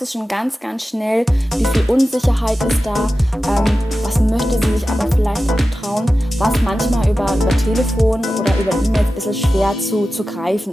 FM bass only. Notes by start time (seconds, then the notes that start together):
1.28 A1
1.51 A1
2.24 A1
2.61 G1
2.95 G1
3.33 A1
3.43 A1
3.67 A1
4.16 A1
4.39 G1
4.63 C2
5.01 C2
5.11 A1
5.35 A1
6.07 A1
6.45 G1
6.79 G1
7.17 A1
7.27 A1
7.51 A1
8.71 A1
8.95 A1
9.43 A1